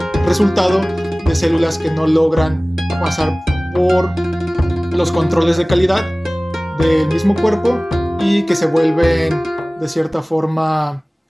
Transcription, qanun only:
Already playing: G#4 C5
0.00 A#4
0.14 G#4
0.27 G4
0.42 F4
0.69 G4
0.82 G#4
0.89 G#4
0.98 G#4
1.04 G#4
1.12 G#4
1.19 G#4
1.26 G#4
1.35 G#4
1.42 G#4
1.50 G#4
1.57 G#4
1.65 G#4
1.72 G#4
1.80 G#4
1.87 G#4
2.78 G#5
2.90 F5
3.06 G5
3.20 G#5
3.47 G5
3.89 F5
4.17 F4
4.24 F4
4.33 F4
4.40 F4
4.47 F4
4.55 F4
4.62 F4
4.70 F4
4.76 F4
4.83 F4
4.91 F4
4.98 F4
5.06 F4
5.13 F4
5.21 F4
5.30 F4
5.97 C#5
6.25 C5
6.54 A#4
6.82 C5
7.11 G#4
7.38 F4
7.65 G4
7.92 F4
8.21 E4
8.49 F4
8.76 G#4
9.03 G4
9.31 F4
9.45 F4

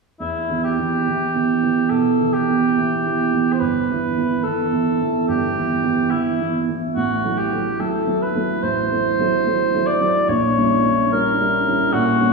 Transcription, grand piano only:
0.20 E2
0.49 E3 B3 E4
0.79 E3 B3 E4
1.07 E3 B3 E4
1.35 E3 B3 E4
1.63 E3 B3 E4
1.91 B2
2.19 E3 B3 E4
2.49 E3 B3 E4
2.77 E3 B3 E4
3.05 E3 B3 E4
3.33 E3 B3 E4
3.61 G1
3.90 E3 B3 E4
4.17 E3 B3 E4
4.45 E3
4.72 E3 B3 E4
5.01 E3 B3 E4
5.29 G1
5.57 E3 B3 E4
5.83 E3 B3 E4
6.11 E3 B3 E4
6.40 E3 B3 E4
6.68 E3 B3 E4
6.96 A1
7.24 F#3 A3 E4
7.52 F#3 A3 E4
7.80 F#3 A3 E4
8.07 F#3 A3 E4
8.35 F#3 A3 E4
8.63 A1
8.91 F#3 A3 E4
9.19 F#3 A3 E4
9.46 F#3 A3 E4
9.74 F#3 A3 E4
10.01 F#3 A3 E4
10.28 A#1
10.57 G3 C#4 E4
10.84 G3 C#4 E4
11.12 G3 C#4 E4
11.40 G3 C#4 E4
11.66 G3 C#4 E4
11.93 A#2
12.20 G3 C#4 E4

